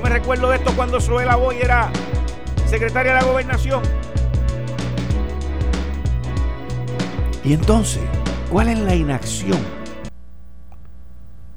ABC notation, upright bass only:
X:1
M:4/4
L:1/16
Q:"Swing 16ths" 1/4=95
K:C#phr
V:1 name="Upright bass" clef=bass
C,,6 B,,,2 z2 B,,,2 z3 ^B,,, | B,,,6 B,,,2 z2 B,,,2 B,,2 B,,,2 | C,,6 B,,,2 z2 B,,,2 z3 ^B,,, | B,,,6 A,,,2 z2 A,,,2 z3 D,, |]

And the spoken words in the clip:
me recuerdo de esto cuando Suela Boy era secretaria de la gobernación. Y entonces, ¿cuál es la inacción?